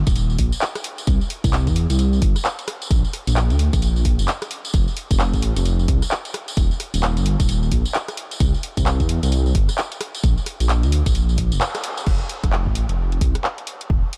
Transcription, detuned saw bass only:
0.07 D#1
0.39 A#1
1.07 C2
1.44 C2
1.67 E2
1.90 C2
2.22 G1
2.91 A#1
3.27 A#1
3.50 D2
3.73 A#1
4.19 F1
4.74 F1
5.11 F1
5.34 A1
5.56 F1
5.88 C2
6.57 D#1
6.94 D#1
7.17 G1
7.40 D#1
7.72 A#1
8.40 C2
8.77 C2
9.00 E2
9.23 C2
9.55 G1
10.24 A#1
10.60 A#1
10.83 D2
11.06 A#1
11.52 F1
12.07 F1
12.44 F1
12.66 A1
12.89 F1
13.21 C2
13.90 D#1

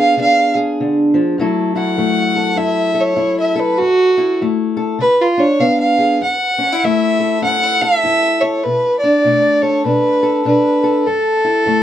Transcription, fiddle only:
Already playing: F5
0.21 F5
1.77 F#5
2.58 E5
3.00 C#5
3.40 E5
3.59 B4
3.79 F#4
5.01 B4
5.21 F4
5.39 C#5
5.61 F5
5.80 F5
6.24 F#5
6.84 E5
7.44 F#5
7.82 E5
8.41 C#5
8.63 B4
9.00 D5
9.62 C#5
9.86 B4
10.47 B4
11.07 A4

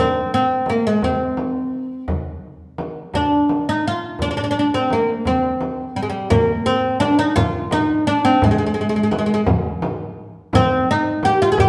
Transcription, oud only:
0.00 C4
0.34 C4
0.70 A#3
0.87 G#3
1.04 C4
3.15 D4
3.69 D#4
3.88 F4
4.22 D4
4.31 D4
4.37 D4
4.44 D4
4.51 D4
4.59 D4
4.74 C4
4.93 A#3
5.27 C4
5.96 G3
6.03 G#3
6.10 G3
6.30 A#3
6.66 C4
7.00 D4
7.19 D#4
7.36 F4
7.72 D#4
8.07 D4
8.25 C4
8.44 G#3
8.51 G#3
8.58 G#3
8.66 G#3
8.74 G#3
8.81 G#3
8.89 G#3
8.96 G#3
9.03 G#3
9.11 G#3
9.18 G#3
9.26 G#3
9.34 G#3
10.55 C4
10.91 D#4
11.25 G4
11.42 F4
11.52 G#4
11.60 G4

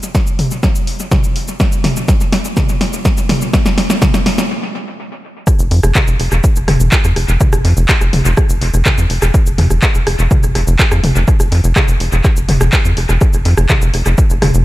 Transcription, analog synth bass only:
5.59 F1
5.71 F2
5.83 F1
6.08 F1
6.20 F1
6.32 F1
6.56 F1
6.68 F1
6.80 F1
7.04 F2
7.16 F1
7.29 F1
7.53 F1
7.65 F2
7.77 F1
8.01 F1
8.13 F1
8.25 F1
8.49 F1
8.62 F1
8.74 F1
8.98 F2
9.10 F1
9.22 F1
9.46 F1
9.58 F2
9.70 F1
9.95 F1
10.07 F1
10.19 F1
10.43 F1
10.55 F1
10.67 F1
10.92 F2
11.04 F1
11.16 F1
11.40 F1
11.52 F2
11.64 F1
11.88 F1
12.00 F1
12.12 F1
12.37 F1
12.49 F1
12.61 F1
12.85 F2
12.97 F1
13.09 F1
13.33 F1
13.45 F2
13.58 F1
13.82 F1
13.94 F1
14.06 F1
14.30 F1
14.42 F1
14.54 F1

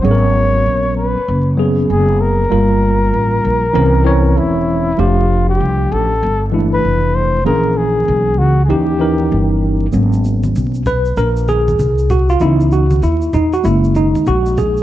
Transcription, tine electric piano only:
0.02 F#3 B3 C#4 G#4
0.11 A#4
1.57 F#3 B3 C#4 G#4
2.50 G3 A#3 F4 A#4
3.73 E3 C4 C#4 A#4
4.04 E3 C4 C#4 C#5
4.97 F3 A3 D4 G4
6.52 E3 G#3 D4 E4
6.59 A3
7.45 E3 A#3 C#4 G#4
8.68 E3 C#4 D#4 G4
8.99 E3 C#4 D#4 A#4
9.92 F#3 A#3 B3 C#4
10.87 B4
11.18 A#4
11.49 G#4
12.10 F#4
12.30 F4
12.40 E3 B3 D#4 E4
12.73 F#4
13.03 E4
13.34 D#4
13.53 F#4
13.63 G#3 A#3 E4
13.96 D#4
14.27 F#4
14.58 G#4

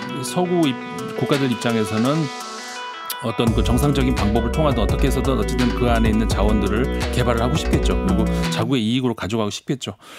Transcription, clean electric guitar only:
0.10 E4
0.27 B4
0.45 B3
0.63 B3
0.81 B3
0.98 A3
1.16 B3
1.34 B3
1.52 B4
1.69 E4
1.87 F#4
2.05 B3
2.23 B3
2.41 A3
2.58 B3
2.76 B4
2.94 E4
3.12 B4
3.29 B3
3.47 B3
3.65 B3
3.83 A3
4.00 B3
4.18 B3
4.36 B4
4.54 E4
4.71 F#4
4.89 B3
5.07 B3
5.25 A3
5.42 B3
5.60 B4
5.78 E4
5.95 B4
6.13 B3
6.31 B3
6.48 B3
6.66 A3
6.84 B3
7.02 B3
7.19 B4
7.37 E4
7.55 F#4
7.73 B3
7.91 B3
8.08 A3
8.26 B3
8.44 B4

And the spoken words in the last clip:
서구 국가들 입장에서는 어떤 그 정상적인 방법을 통하든 어떻게 해서든 어쨌든 그 안에 있는 자원들을 개발을 하고 싶겠죠. 그리고 음. 자국의 이익으로 가져가고 싶겠죠.